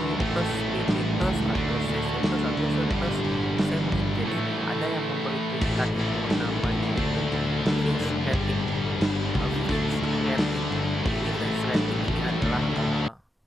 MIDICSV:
0, 0, Header, 1, 5, 480
1, 0, Start_track
1, 0, Tempo, 678733
1, 146, Time_signature, 4, 2, 24, 8
1, 9257, End_track
2, 0, Start_track
2, 0, Title_t, "Distorted electric guitar"
2, 0, Program_c, 0, 30
2, 0, Note_on_c, 0, 50, 94
2, 0, Note_on_c, 0, 57, 98
2, 0, Note_on_c, 0, 62, 117
2, 126, Note_off_c, 0, 50, 0
2, 132, Note_off_c, 0, 57, 0
2, 139, Note_off_c, 0, 62, 0
2, 9257, End_track
3, 0, Start_track
3, 0, Title_t, "Overdriven electric guitar"
3, 0, Program_c, 1, 29
3, 0, Note_on_c, 1, 50, 69
3, 0, Note_on_c, 1, 57, 77
3, 0, Note_on_c, 1, 62, 80
3, 132, Note_off_c, 1, 62, 0
3, 135, Note_off_c, 1, 50, 0
3, 137, Note_off_c, 1, 57, 0
3, 137, Note_on_c, 1, 45, 93
3, 148, Note_on_c, 1, 52, 100
3, 152, Note_on_c, 1, 57, 121
3, 843, Note_off_c, 1, 45, 0
3, 849, Note_off_c, 1, 52, 0
3, 851, Note_off_c, 1, 57, 0
3, 860, Note_on_c, 1, 57, 89
3, 869, Note_on_c, 1, 52, 90
3, 872, Note_on_c, 1, 45, 82
3, 1086, Note_off_c, 1, 57, 0
3, 1090, Note_off_c, 1, 52, 0
3, 1092, Note_off_c, 1, 45, 0
3, 1098, Note_on_c, 1, 50, 89
3, 1109, Note_on_c, 1, 57, 100
3, 1116, Note_on_c, 1, 62, 107
3, 1802, Note_off_c, 1, 50, 0
3, 1808, Note_off_c, 1, 57, 0
3, 1809, Note_off_c, 1, 62, 0
3, 1818, Note_on_c, 1, 62, 82
3, 1824, Note_on_c, 1, 57, 86
3, 1832, Note_on_c, 1, 50, 68
3, 2043, Note_off_c, 1, 62, 0
3, 2045, Note_off_c, 1, 57, 0
3, 2050, Note_off_c, 1, 50, 0
3, 2059, Note_on_c, 1, 43, 85
3, 2066, Note_on_c, 1, 50, 91
3, 2072, Note_on_c, 1, 55, 107
3, 2761, Note_off_c, 1, 43, 0
3, 2765, Note_off_c, 1, 50, 0
3, 2766, Note_off_c, 1, 55, 0
3, 2775, Note_on_c, 1, 55, 81
3, 2784, Note_on_c, 1, 50, 76
3, 2789, Note_on_c, 1, 43, 69
3, 3000, Note_off_c, 1, 55, 0
3, 3004, Note_off_c, 1, 50, 0
3, 3007, Note_off_c, 1, 43, 0
3, 3010, Note_on_c, 1, 45, 94
3, 3019, Note_on_c, 1, 52, 100
3, 3022, Note_on_c, 1, 57, 98
3, 3716, Note_off_c, 1, 45, 0
3, 3721, Note_off_c, 1, 52, 0
3, 3721, Note_off_c, 1, 57, 0
3, 3729, Note_on_c, 1, 57, 82
3, 3738, Note_on_c, 1, 52, 76
3, 3745, Note_on_c, 1, 45, 58
3, 3956, Note_off_c, 1, 57, 0
3, 3961, Note_off_c, 1, 45, 0
3, 3961, Note_off_c, 1, 52, 0
3, 3970, Note_on_c, 1, 45, 85
3, 3977, Note_on_c, 1, 52, 99
3, 3984, Note_on_c, 1, 57, 106
3, 4676, Note_off_c, 1, 45, 0
3, 4680, Note_off_c, 1, 52, 0
3, 4683, Note_off_c, 1, 57, 0
3, 4692, Note_on_c, 1, 57, 93
3, 4701, Note_on_c, 1, 52, 92
3, 4705, Note_on_c, 1, 45, 82
3, 4918, Note_off_c, 1, 57, 0
3, 4922, Note_off_c, 1, 52, 0
3, 4924, Note_off_c, 1, 45, 0
3, 4932, Note_on_c, 1, 50, 98
3, 4941, Note_on_c, 1, 57, 102
3, 4949, Note_on_c, 1, 62, 106
3, 5639, Note_off_c, 1, 50, 0
3, 5643, Note_off_c, 1, 57, 0
3, 5644, Note_off_c, 1, 62, 0
3, 5653, Note_on_c, 1, 62, 92
3, 5661, Note_on_c, 1, 57, 73
3, 5666, Note_on_c, 1, 50, 71
3, 5879, Note_off_c, 1, 62, 0
3, 5883, Note_off_c, 1, 57, 0
3, 5886, Note_off_c, 1, 50, 0
3, 5890, Note_on_c, 1, 43, 105
3, 5899, Note_on_c, 1, 50, 89
3, 5908, Note_on_c, 1, 55, 110
3, 6599, Note_off_c, 1, 43, 0
3, 6604, Note_off_c, 1, 50, 0
3, 6608, Note_off_c, 1, 55, 0
3, 6619, Note_on_c, 1, 55, 101
3, 6626, Note_on_c, 1, 50, 89
3, 6632, Note_on_c, 1, 43, 77
3, 6844, Note_off_c, 1, 55, 0
3, 6847, Note_off_c, 1, 50, 0
3, 6850, Note_off_c, 1, 43, 0
3, 6861, Note_on_c, 1, 50, 106
3, 6868, Note_on_c, 1, 57, 106
3, 6877, Note_on_c, 1, 62, 107
3, 7567, Note_off_c, 1, 50, 0
3, 7571, Note_off_c, 1, 57, 0
3, 7573, Note_off_c, 1, 62, 0
3, 7582, Note_on_c, 1, 62, 85
3, 7589, Note_on_c, 1, 57, 81
3, 7596, Note_on_c, 1, 50, 75
3, 7807, Note_off_c, 1, 62, 0
3, 7811, Note_off_c, 1, 57, 0
3, 7814, Note_off_c, 1, 50, 0
3, 7817, Note_on_c, 1, 45, 107
3, 7826, Note_on_c, 1, 52, 102
3, 7829, Note_on_c, 1, 57, 116
3, 8529, Note_off_c, 1, 45, 0
3, 8533, Note_off_c, 1, 52, 0
3, 8535, Note_off_c, 1, 57, 0
3, 8543, Note_on_c, 1, 57, 92
3, 8551, Note_on_c, 1, 52, 80
3, 8557, Note_on_c, 1, 45, 79
3, 8771, Note_off_c, 1, 57, 0
3, 8775, Note_off_c, 1, 52, 0
3, 8778, Note_off_c, 1, 45, 0
3, 8785, Note_on_c, 1, 50, 100
3, 8795, Note_on_c, 1, 57, 104
3, 8801, Note_on_c, 1, 62, 114
3, 9257, Note_off_c, 1, 50, 0
3, 9257, Note_off_c, 1, 57, 0
3, 9257, Note_off_c, 1, 62, 0
3, 9257, End_track
4, 0, Start_track
4, 0, Title_t, "Fingered electric bass"
4, 0, Program_c, 2, 33
4, 0, Note_on_c, 2, 38, 79
4, 106, Note_off_c, 2, 38, 0
4, 148, Note_on_c, 2, 33, 101
4, 348, Note_off_c, 2, 33, 0
4, 378, Note_on_c, 2, 33, 90
4, 582, Note_off_c, 2, 33, 0
4, 621, Note_on_c, 2, 33, 105
4, 823, Note_off_c, 2, 33, 0
4, 857, Note_on_c, 2, 37, 101
4, 1061, Note_off_c, 2, 37, 0
4, 1098, Note_on_c, 2, 38, 83
4, 1301, Note_off_c, 2, 38, 0
4, 1335, Note_on_c, 2, 38, 106
4, 1538, Note_off_c, 2, 38, 0
4, 1577, Note_on_c, 2, 38, 101
4, 1779, Note_off_c, 2, 38, 0
4, 1816, Note_on_c, 2, 38, 90
4, 2018, Note_off_c, 2, 38, 0
4, 2056, Note_on_c, 2, 31, 92
4, 2258, Note_off_c, 2, 31, 0
4, 2294, Note_on_c, 2, 31, 88
4, 2496, Note_off_c, 2, 31, 0
4, 2533, Note_on_c, 2, 31, 104
4, 2736, Note_off_c, 2, 31, 0
4, 2775, Note_on_c, 2, 31, 96
4, 2977, Note_off_c, 2, 31, 0
4, 3974, Note_on_c, 2, 33, 93
4, 4175, Note_off_c, 2, 33, 0
4, 4212, Note_on_c, 2, 33, 83
4, 4414, Note_off_c, 2, 33, 0
4, 4453, Note_on_c, 2, 33, 100
4, 4655, Note_off_c, 2, 33, 0
4, 4692, Note_on_c, 2, 33, 97
4, 4895, Note_off_c, 2, 33, 0
4, 4934, Note_on_c, 2, 38, 93
4, 5136, Note_off_c, 2, 38, 0
4, 5174, Note_on_c, 2, 38, 100
4, 5376, Note_off_c, 2, 38, 0
4, 5412, Note_on_c, 2, 38, 98
4, 5615, Note_off_c, 2, 38, 0
4, 5653, Note_on_c, 2, 29, 79
4, 5856, Note_off_c, 2, 29, 0
4, 5892, Note_on_c, 2, 31, 101
4, 6096, Note_off_c, 2, 31, 0
4, 6128, Note_on_c, 2, 31, 87
4, 6334, Note_off_c, 2, 31, 0
4, 6369, Note_on_c, 2, 31, 105
4, 6575, Note_off_c, 2, 31, 0
4, 6614, Note_on_c, 2, 37, 102
4, 6818, Note_off_c, 2, 37, 0
4, 6857, Note_on_c, 2, 38, 88
4, 7060, Note_off_c, 2, 38, 0
4, 7089, Note_on_c, 2, 38, 107
4, 7296, Note_off_c, 2, 38, 0
4, 7335, Note_on_c, 2, 38, 103
4, 7540, Note_off_c, 2, 38, 0
4, 7573, Note_on_c, 2, 31, 99
4, 7779, Note_off_c, 2, 31, 0
4, 7821, Note_on_c, 2, 33, 98
4, 8024, Note_off_c, 2, 33, 0
4, 8060, Note_on_c, 2, 33, 90
4, 8265, Note_off_c, 2, 33, 0
4, 8301, Note_on_c, 2, 33, 106
4, 8506, Note_off_c, 2, 33, 0
4, 8543, Note_on_c, 2, 33, 94
4, 8748, Note_off_c, 2, 33, 0
4, 8783, Note_on_c, 2, 38, 95
4, 8989, Note_off_c, 2, 38, 0
4, 9028, Note_on_c, 2, 38, 105
4, 9232, Note_off_c, 2, 38, 0
4, 9257, End_track
5, 0, Start_track
5, 0, Title_t, "Drums"
5, 145, Note_on_c, 9, 36, 119
5, 145, Note_on_c, 9, 49, 94
5, 215, Note_off_c, 9, 36, 0
5, 216, Note_off_c, 9, 49, 0
5, 382, Note_on_c, 9, 49, 63
5, 453, Note_off_c, 9, 49, 0
5, 620, Note_on_c, 9, 49, 91
5, 627, Note_on_c, 9, 38, 119
5, 690, Note_off_c, 9, 49, 0
5, 698, Note_off_c, 9, 38, 0
5, 857, Note_on_c, 9, 36, 82
5, 857, Note_on_c, 9, 49, 65
5, 927, Note_off_c, 9, 49, 0
5, 928, Note_off_c, 9, 36, 0
5, 986, Note_on_c, 9, 38, 37
5, 1057, Note_off_c, 9, 38, 0
5, 1097, Note_on_c, 9, 36, 83
5, 1098, Note_on_c, 9, 49, 74
5, 1167, Note_off_c, 9, 36, 0
5, 1169, Note_off_c, 9, 49, 0
5, 1337, Note_on_c, 9, 49, 62
5, 1408, Note_off_c, 9, 49, 0
5, 1576, Note_on_c, 9, 49, 89
5, 1584, Note_on_c, 9, 38, 122
5, 1647, Note_off_c, 9, 49, 0
5, 1655, Note_off_c, 9, 38, 0
5, 1817, Note_on_c, 9, 49, 62
5, 1888, Note_off_c, 9, 49, 0
5, 2055, Note_on_c, 9, 36, 109
5, 2055, Note_on_c, 9, 49, 80
5, 2125, Note_off_c, 9, 36, 0
5, 2125, Note_off_c, 9, 49, 0
5, 2293, Note_on_c, 9, 49, 57
5, 2363, Note_off_c, 9, 49, 0
5, 2533, Note_on_c, 9, 49, 90
5, 2541, Note_on_c, 9, 38, 119
5, 2604, Note_off_c, 9, 49, 0
5, 2611, Note_off_c, 9, 38, 0
5, 2661, Note_on_c, 9, 38, 33
5, 2731, Note_off_c, 9, 38, 0
5, 2774, Note_on_c, 9, 36, 83
5, 2774, Note_on_c, 9, 49, 57
5, 2844, Note_off_c, 9, 36, 0
5, 2844, Note_off_c, 9, 49, 0
5, 3970, Note_on_c, 9, 49, 100
5, 3970, Note_on_c, 9, 57, 127
5, 3973, Note_on_c, 9, 36, 124
5, 4040, Note_off_c, 9, 49, 0
5, 4040, Note_off_c, 9, 57, 0
5, 4044, Note_off_c, 9, 36, 0
5, 4216, Note_on_c, 9, 49, 64
5, 4287, Note_off_c, 9, 49, 0
5, 4454, Note_on_c, 9, 49, 102
5, 4462, Note_on_c, 9, 38, 124
5, 4525, Note_off_c, 9, 49, 0
5, 4533, Note_off_c, 9, 38, 0
5, 4691, Note_on_c, 9, 49, 66
5, 4692, Note_on_c, 9, 36, 86
5, 4762, Note_off_c, 9, 49, 0
5, 4763, Note_off_c, 9, 36, 0
5, 4819, Note_on_c, 9, 38, 38
5, 4889, Note_off_c, 9, 38, 0
5, 4931, Note_on_c, 9, 49, 85
5, 4932, Note_on_c, 9, 36, 79
5, 5002, Note_off_c, 9, 49, 0
5, 5003, Note_off_c, 9, 36, 0
5, 5174, Note_on_c, 9, 49, 60
5, 5244, Note_off_c, 9, 49, 0
5, 5412, Note_on_c, 9, 49, 87
5, 5419, Note_on_c, 9, 38, 122
5, 5482, Note_off_c, 9, 49, 0
5, 5490, Note_off_c, 9, 38, 0
5, 5655, Note_on_c, 9, 49, 63
5, 5726, Note_off_c, 9, 49, 0
5, 5893, Note_on_c, 9, 49, 91
5, 5894, Note_on_c, 9, 36, 127
5, 5964, Note_off_c, 9, 49, 0
5, 5965, Note_off_c, 9, 36, 0
5, 6138, Note_on_c, 9, 49, 61
5, 6209, Note_off_c, 9, 49, 0
5, 6373, Note_on_c, 9, 49, 105
5, 6381, Note_on_c, 9, 38, 122
5, 6444, Note_off_c, 9, 49, 0
5, 6451, Note_off_c, 9, 38, 0
5, 6615, Note_on_c, 9, 36, 81
5, 6615, Note_on_c, 9, 49, 69
5, 6686, Note_off_c, 9, 36, 0
5, 6686, Note_off_c, 9, 49, 0
5, 6742, Note_on_c, 9, 38, 38
5, 6812, Note_off_c, 9, 38, 0
5, 6855, Note_on_c, 9, 36, 81
5, 6856, Note_on_c, 9, 49, 83
5, 6925, Note_off_c, 9, 36, 0
5, 6927, Note_off_c, 9, 49, 0
5, 7096, Note_on_c, 9, 49, 77
5, 7167, Note_off_c, 9, 49, 0
5, 7341, Note_on_c, 9, 49, 105
5, 7348, Note_on_c, 9, 38, 127
5, 7411, Note_off_c, 9, 49, 0
5, 7419, Note_off_c, 9, 38, 0
5, 7581, Note_on_c, 9, 49, 67
5, 7651, Note_off_c, 9, 49, 0
5, 7820, Note_on_c, 9, 36, 125
5, 7821, Note_on_c, 9, 49, 105
5, 7891, Note_off_c, 9, 36, 0
5, 7892, Note_off_c, 9, 49, 0
5, 8062, Note_on_c, 9, 49, 68
5, 8133, Note_off_c, 9, 49, 0
5, 8300, Note_on_c, 9, 49, 92
5, 8308, Note_on_c, 9, 38, 127
5, 8371, Note_off_c, 9, 49, 0
5, 8378, Note_off_c, 9, 38, 0
5, 8542, Note_on_c, 9, 49, 67
5, 8543, Note_on_c, 9, 36, 86
5, 8613, Note_off_c, 9, 36, 0
5, 8613, Note_off_c, 9, 49, 0
5, 8674, Note_on_c, 9, 38, 36
5, 8745, Note_off_c, 9, 38, 0
5, 8780, Note_on_c, 9, 49, 77
5, 8783, Note_on_c, 9, 36, 76
5, 8851, Note_off_c, 9, 49, 0
5, 8854, Note_off_c, 9, 36, 0
5, 9021, Note_on_c, 9, 49, 70
5, 9091, Note_off_c, 9, 49, 0
5, 9257, End_track
0, 0, End_of_file